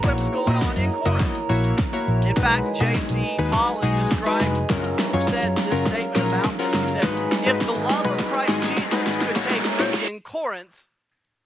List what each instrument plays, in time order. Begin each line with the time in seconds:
Already playing: glass harmonica A#5
0.03 fingered electric bass A#1, synth keys A#3 E4 F#4 C#5, glass harmonica E4 A#4 C#5, kick, snare, closed hi-hat, shaker
0.18 closed hi-hat, shaker
0.33 shaker
0.47 fingered electric bass A#2, synth keys A#3 E4 F#4 D#5, closed hi-hat, shaker
0.62 kick, snare, closed hi-hat, shaker
0.76 fingered electric bass F#2, closed hi-hat, shaker
0.91 shaker
1.05 fingered electric bass F#1, synth keys A#3 E4 F#4 D#5, closed hi-hat, shaker
1.20 kick, snare, closed hi-hat, shaker
1.35 closed hi-hat, shaker
1.49 fingered electric bass A#1, synth keys A#3 E4 F#4 C#5, shaker
1.64 closed hi-hat, shaker
1.78 kick, snare, closed hi-hat, shaker
1.93 synth keys A#3 E4 F#4 C#5, closed hi-hat, shaker
2.07 fingered electric bass A#1, shaker
2.22 closed hi-hat, shaker
2.37 fingered electric bass B1, synth keys G#3 D#4 F#4 B4, glass harmonica G#4 B4 D#5 G#5, kick, snare, closed hi-hat, shaker
2.51 closed hi-hat, shaker
2.66 shaker
2.80 fingered electric bass B2, synth keys G#3 D#4 F#4 G#4, closed hi-hat, shaker
2.95 kick, snare, closed hi-hat, shaker
3.09 fingered electric bass B1, closed hi-hat, shaker
3.24 shaker
3.38 fingered electric bass D#2, synth keys G#3 D#4 F#4 B4, closed hi-hat, shaker
3.53 kick, snare, closed hi-hat, shaker
3.68 closed hi-hat, shaker
3.82 fingered electric bass B1, synth keys G#3 D#4 F#4 G#4, shaker
3.97 closed hi-hat, shaker
4.11 kick, snare, closed hi-hat, shaker
4.26 synth keys G#3 D#4 F#4 B4, closed hi-hat, shaker
4.40 fingered electric bass F1, snare, shaker
4.55 closed hi-hat, shaker
4.69 fingered electric bass F#1, synth keys F#3 C#4 F4 A#4, glass harmonica C#5 F5 A#5, kick, snare, closed hi-hat, riser, shaker
4.84 closed hi-hat, shaker
4.99 snare, open hi-hat, shaker
5.13 fingered electric bass F#2, synth keys F#3 C#4 F4 C#5, closed hi-hat, shaker
5.28 kick, snare, closed hi-hat, shaker
5.42 fingered electric bass F#2, closed hi-hat, shaker
5.57 snare, open hi-hat, shaker
5.71 fingered electric bass F#1, synth keys F#3 C#4 F4 A#4, closed hi-hat, shaker
5.86 kick, snare, closed hi-hat, shaker
6.01 closed hi-hat, shaker
6.15 fingered electric bass A#1, synth keys F#3 C#4 F4 A#4, snare, open hi-hat, shaker
6.30 closed hi-hat, shaker
6.44 kick, snare, closed hi-hat, shaker
6.59 synth keys F#3 C#4 F4 A#4, closed hi-hat, shaker
6.73 fingered electric bass F#1, snare, open hi-hat, shaker
6.88 closed hi-hat, shaker
7.02 fingered electric bass G#1, synth keys G#3 D#4 F#4 B4, glass harmonica B4 D#5 G#5, kick, snare, closed hi-hat, shaker
7.17 closed hi-hat, shaker
7.32 snare, open hi-hat, shaker
7.46 fingered electric bass G#2, synth keys G#3 D#4 F#4 B4, closed hi-hat, shaker
7.61 kick, snare, closed hi-hat, shaker
7.75 fingered electric bass G#1, closed hi-hat, shaker
7.90 snare, open hi-hat, shaker
8.04 fingered electric bass B1, synth keys G#3 D#4 F#4 B4, closed hi-hat, shaker
8.19 kick, snare, closed hi-hat, shaker
8.34 closed hi-hat, shaker
8.48 fingered electric bass G#1, synth keys G#3 D#4 F#4 G#4, snare, open hi-hat, shaker
8.63 snare, closed hi-hat, shaker
8.77 kick, snare, closed hi-hat, shaker
8.92 synth keys G#3 D#4 F#4 B4, snare, closed hi-hat, shaker
9.06 fingered electric bass G#1, snare, open hi-hat, shaker
9.21 snare, closed hi-hat, shaker
9.35 fingered electric bass A#1, synth keys A#3 E4 F#4 C#5, glass harmonica C#5 E5 A#5, kick, snare, closed hi-hat, shaker
9.50 snare, closed hi-hat, shaker
9.65 snare, open hi-hat, shaker
9.79 fingered electric bass A#2, synth keys A#3 E4 F#4 C#5, snare, closed hi-hat, shaker
9.94 kick, snare, closed hi-hat, shaker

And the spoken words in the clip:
what was going on in Corinth. In fact, J.C. Pollock described uh, or said this statement about this. He said, If the love of Christ Jesus could take root in Corinth,